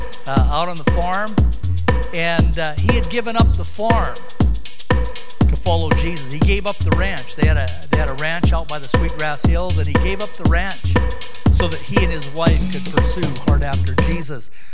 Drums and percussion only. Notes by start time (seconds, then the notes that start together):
0.01 shaker
0.12 shaker
0.26 shaker
0.37 kick, shaker
0.51 shaker
0.63 shaker
0.76 shaker
0.87 kick, cross-stick, shaker
1.01 shaker
1.13 shaker
1.27 shaker
1.38 kick, shaker
1.52 shaker
1.63 mid tom, shaker
1.77 shaker
1.88 kick, cross-stick, shaker
2.02 shaker
2.14 shaker
2.28 shaker
2.39 kick, shaker
2.53 shaker
2.65 shaker
2.77 mid tom, shaker
2.89 kick, cross-stick, shaker
3.03 shaker
3.15 shaker
3.28 shaker
3.40 kick, mid tom, shaker
3.54 shaker
3.65 shaker
3.79 shaker
3.90 kick, cross-stick, shaker
4.04 shaker
4.16 shaker
4.29 shaker
4.40 kick, shaker
4.54 shaker
4.65 open hi-hat, shaker
4.79 shaker
4.90 kick, cross-stick, shaker
5.04 shaker
5.16 open hi-hat, shaker
5.30 shaker
5.41 kick, shaker
5.55 shaker
5.66 mid tom, open hi-hat, shaker
5.80 shaker
5.91 kick, cross-stick, shaker
6.05 shaker
6.17 open hi-hat, shaker
6.30 shaker
6.42 kick, shaker
6.56 shaker
6.67 open hi-hat, shaker
6.80 mid tom, shaker
6.92 kick, cross-stick, shaker
7.06 shaker
7.17 open hi-hat, shaker
7.32 shaker
7.42 kick, mid tom, shaker
7.57 shaker
7.68 open hi-hat, shaker
7.82 shaker
7.93 kick, cross-stick, shaker
8.07 shaker
8.18 open hi-hat, shaker
8.33 shaker
8.43 kick, shaker
8.58 shaker
8.69 open hi-hat, shaker
8.83 shaker
8.94 kick, cross-stick, shaker
9.08 shaker
9.19 open hi-hat, shaker
9.33 shaker
9.44 kick, shaker
9.58 shaker
9.70 mid tom, open hi-hat, shaker
9.84 shaker
9.95 kick, cross-stick, shaker
10.09 shaker
10.20 open hi-hat, shaker
10.34 shaker
10.45 kick, shaker
10.60 shaker
10.71 open hi-hat, shaker
10.84 mid tom, shaker
10.96 kick, cross-stick, shaker
11.10 shaker
11.21 open hi-hat, shaker
11.35 open hi-hat, shaker
11.46 kick, mid tom, shaker
11.60 cross-stick, shaker
11.72 open hi-hat, shaker
11.86 shaker
11.96 kick, cross-stick, shaker
12.11 shaker
12.22 open hi-hat, shaker
12.36 shaker
12.46 kick, closed hi-hat, crash, muted conga, low conga, shaker
12.61 high conga, shaker
12.72 open hi-hat, shaker
12.86 closed hi-hat, muted conga, shaker
12.97 kick, cross-stick, closed hi-hat, shaker
13.12 shaker
13.23 open hi-hat, muted conga, low conga, shaker
13.36 closed hi-hat, shaker
13.48 kick, closed hi-hat, low conga, shaker
13.62 shaker
13.73 mid tom, open hi-hat, muted conga, shaker
13.87 closed hi-hat, shaker
13.98 kick, cross-stick, closed hi-hat, high conga, shaker
14.11 closed hi-hat, muted conga, shaker